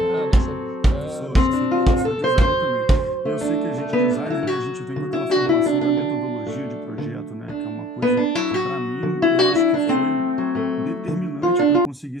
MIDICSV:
0, 0, Header, 1, 3, 480
1, 0, Start_track
1, 0, Tempo, 511945
1, 1268, Time_signature, 4, 2, 24, 8
1, 11112, End_track
2, 0, Start_track
2, 0, Title_t, "Steel-string acoustic guitar"
2, 0, Program_c, 0, 25
2, 0, Note_on_c, 0, 50, 63
2, 0, Note_on_c, 0, 60, 47
2, 0, Note_on_c, 0, 69, 96
2, 161, Note_on_c, 0, 54, 48
2, 275, Note_off_c, 0, 50, 0
2, 302, Note_on_c, 0, 45, 60
2, 312, Note_off_c, 0, 60, 0
2, 316, Note_on_c, 0, 60, 48
2, 753, Note_off_c, 0, 45, 0
2, 787, Note_off_c, 0, 69, 0
2, 799, Note_on_c, 0, 50, 60
2, 1241, Note_off_c, 0, 50, 0
2, 1272, Note_off_c, 0, 54, 0
2, 1276, Note_off_c, 0, 60, 0
2, 1276, Note_on_c, 0, 60, 86
2, 1293, Note_on_c, 0, 38, 66
2, 1436, Note_on_c, 0, 62, 83
2, 1607, Note_on_c, 0, 65, 82
2, 1728, Note_off_c, 0, 38, 0
2, 1768, Note_on_c, 0, 50, 58
2, 1912, Note_off_c, 0, 60, 0
2, 1912, Note_off_c, 0, 62, 0
2, 1917, Note_off_c, 0, 65, 0
2, 1922, Note_on_c, 0, 69, 72
2, 2075, Note_off_c, 0, 69, 0
2, 2082, Note_on_c, 0, 54, 46
2, 2098, Note_on_c, 0, 72, 91
2, 2206, Note_off_c, 0, 50, 0
2, 2243, Note_off_c, 0, 72, 0
2, 2246, Note_on_c, 0, 45, 60
2, 2264, Note_on_c, 0, 72, 95
2, 2685, Note_off_c, 0, 45, 0
2, 2718, Note_on_c, 0, 50, 61
2, 3051, Note_on_c, 0, 57, 49
2, 3162, Note_off_c, 0, 50, 0
2, 3194, Note_on_c, 0, 38, 65
2, 3196, Note_off_c, 0, 72, 0
2, 3199, Note_on_c, 0, 62, 43
2, 3533, Note_off_c, 0, 57, 0
2, 3544, Note_on_c, 0, 57, 48
2, 3640, Note_off_c, 0, 38, 0
2, 3685, Note_on_c, 0, 59, 82
2, 3837, Note_off_c, 0, 59, 0
2, 3846, Note_off_c, 0, 62, 0
2, 3849, Note_on_c, 0, 62, 81
2, 3986, Note_off_c, 0, 54, 0
2, 3997, Note_on_c, 0, 54, 50
2, 4000, Note_off_c, 0, 62, 0
2, 4031, Note_off_c, 0, 57, 0
2, 4035, Note_on_c, 0, 64, 73
2, 4151, Note_on_c, 0, 45, 60
2, 4194, Note_off_c, 0, 64, 0
2, 4194, Note_on_c, 0, 66, 89
2, 4599, Note_off_c, 0, 45, 0
2, 4652, Note_on_c, 0, 50, 69
2, 4805, Note_off_c, 0, 66, 0
2, 4808, Note_on_c, 0, 64, 87
2, 4965, Note_on_c, 0, 62, 44
2, 4980, Note_off_c, 0, 64, 0
2, 4980, Note_on_c, 0, 66, 87
2, 5089, Note_off_c, 0, 50, 0
2, 5121, Note_on_c, 0, 38, 71
2, 5125, Note_off_c, 0, 66, 0
2, 5147, Note_on_c, 0, 64, 81
2, 5289, Note_off_c, 0, 64, 0
2, 5302, Note_off_c, 0, 62, 0
2, 5305, Note_on_c, 0, 62, 81
2, 5439, Note_off_c, 0, 62, 0
2, 5450, Note_on_c, 0, 62, 86
2, 5564, Note_off_c, 0, 38, 0
2, 5599, Note_on_c, 0, 50, 58
2, 6043, Note_off_c, 0, 50, 0
2, 6062, Note_on_c, 0, 45, 62
2, 6075, Note_on_c, 0, 57, 46
2, 6400, Note_off_c, 0, 62, 0
2, 6514, Note_off_c, 0, 45, 0
2, 6546, Note_on_c, 0, 50, 60
2, 6996, Note_off_c, 0, 50, 0
2, 7015, Note_on_c, 0, 38, 67
2, 7024, Note_on_c, 0, 62, 45
2, 7279, Note_off_c, 0, 54, 0
2, 7470, Note_off_c, 0, 38, 0
2, 7523, Note_on_c, 0, 59, 94
2, 7658, Note_off_c, 0, 62, 0
2, 7662, Note_on_c, 0, 62, 85
2, 7676, Note_off_c, 0, 59, 0
2, 7826, Note_off_c, 0, 62, 0
2, 7830, Note_on_c, 0, 54, 52
2, 7832, Note_off_c, 0, 57, 0
2, 7832, Note_on_c, 0, 64, 87
2, 7980, Note_on_c, 0, 45, 62
2, 8008, Note_off_c, 0, 64, 0
2, 8008, Note_on_c, 0, 66, 93
2, 8432, Note_off_c, 0, 45, 0
2, 8466, Note_on_c, 0, 50, 60
2, 8638, Note_off_c, 0, 66, 0
2, 8647, Note_on_c, 0, 64, 106
2, 8797, Note_on_c, 0, 62, 51
2, 8802, Note_off_c, 0, 64, 0
2, 8802, Note_on_c, 0, 66, 91
2, 8915, Note_off_c, 0, 50, 0
2, 8940, Note_on_c, 0, 38, 71
2, 8955, Note_off_c, 0, 66, 0
2, 8959, Note_on_c, 0, 64, 92
2, 9114, Note_off_c, 0, 64, 0
2, 9128, Note_off_c, 0, 62, 0
2, 9132, Note_on_c, 0, 62, 86
2, 9256, Note_on_c, 0, 57, 45
2, 9274, Note_on_c, 0, 60, 97
2, 9280, Note_off_c, 0, 62, 0
2, 9392, Note_off_c, 0, 38, 0
2, 9720, Note_off_c, 0, 54, 0
2, 9731, Note_on_c, 0, 54, 50
2, 9888, Note_off_c, 0, 57, 0
2, 9891, Note_on_c, 0, 45, 62
2, 9899, Note_on_c, 0, 57, 48
2, 10231, Note_off_c, 0, 60, 0
2, 10348, Note_off_c, 0, 45, 0
2, 10387, Note_on_c, 0, 50, 61
2, 10703, Note_off_c, 0, 57, 0
2, 10708, Note_on_c, 0, 72, 44
2, 10718, Note_on_c, 0, 65, 90
2, 10835, Note_off_c, 0, 50, 0
2, 10849, Note_off_c, 0, 72, 0
2, 10860, Note_off_c, 0, 54, 0
2, 10864, Note_on_c, 0, 43, 61
2, 10871, Note_on_c, 0, 62, 89
2, 10873, Note_off_c, 0, 65, 0
2, 11014, Note_on_c, 0, 65, 87
2, 11029, Note_off_c, 0, 62, 0
2, 11112, Note_off_c, 0, 43, 0
2, 11112, Note_off_c, 0, 65, 0
2, 11112, End_track
3, 0, Start_track
3, 0, Title_t, "Drums"
3, 311, Note_on_c, 9, 36, 69
3, 405, Note_off_c, 9, 36, 0
3, 790, Note_on_c, 9, 36, 66
3, 884, Note_off_c, 9, 36, 0
3, 1269, Note_on_c, 9, 36, 61
3, 1362, Note_off_c, 9, 36, 0
3, 1749, Note_on_c, 9, 36, 58
3, 1843, Note_off_c, 9, 36, 0
3, 2231, Note_on_c, 9, 36, 63
3, 2325, Note_off_c, 9, 36, 0
3, 2711, Note_on_c, 9, 36, 66
3, 2805, Note_off_c, 9, 36, 0
3, 11112, End_track
0, 0, End_of_file